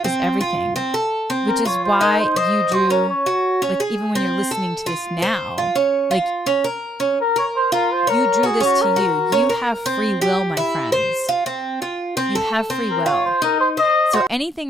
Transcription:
<<
  \new Staff \with { instrumentName = "Muted trumpet" } { \time 4/4 \key bes \minor \tempo 4 = 168 r1 | bes'8 des''8 c''8 bes'8 c''8 ees''4 c''8 | bes'8 des''2 r4. | r1 |
r1 | bes'8 des''8 c''8 bes'8 c''8 bes'4 aes'8 | ges'8 bes'2 r4. | r1 |
r1 | bes'8 des''8 c''8 bes'8 c''8 ees''4 c''8 | }
  \new Staff \with { instrumentName = "Cuban tres" } { \time 4/4 \key bes \minor c'4 f'4 c'8 a'4 c'8~ | c'8 f'4 ees'4 c''4 ges'8 | des'4 ges'4 des'8 aes'4 c'8~ | c'8 a'4 f'4 c''4 f'8 |
des'4 f'4 des'8 bes'4 des'8 | r8 bes'4 f'4 des''4 ges'8 | des'4 ges'4 des'8 bes'4 c'8~ | c'8 g'4 e'4 c''4 f'8 |
c'4 f'4 c'8 a'4 c'8~ | c'8 f'4 ees'4 c''4 ges'8 | }
>>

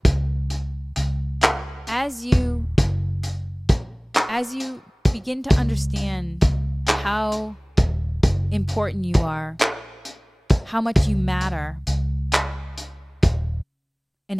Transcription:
<<
  \new Staff \with { instrumentName = "Fingered electric bass" } { \clef bass \time 6/8 \key ges \major \tempo 4. = 44 des,4 des,4. ees,,8 | ges,,4 bes,,4. c,8 | des,4 des,4. ees,,8 | ges,,4 bes,,4. c,8 |
des,4 des,4. ees,,8 | }
  \new DrumStaff \with { instrumentName = "Drums" } \drummode { \time 6/8 <hh bd>8 hh8 hh8 <hc hh>8 hh8 <hh bd>8 | <hh bd>8 hh8 <hh bd>8 <hc hh>8 hh8 <hh bd>8 | <hh bd>8 hh8 <hh bd>8 <hc hh>8 hh8 <hh bd>8 | <hh bd>8 hh8 <hh bd>8 <hc hh>8 hh8 <hh bd>8 |
<hh bd>8 hh8 hh8 <hc hh>8 hh8 <hh bd>8 | }
>>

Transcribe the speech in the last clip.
as you as you begin to understand how important you are, how much you matter, and